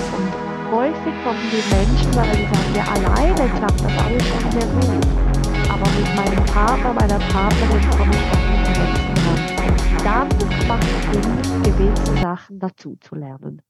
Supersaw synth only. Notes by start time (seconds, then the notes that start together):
Already playing: E2 E3 G#3 B3 B4
1.71 F#3 C#4 F#4
5.02 G#4
8.34 F#4
11.65 A4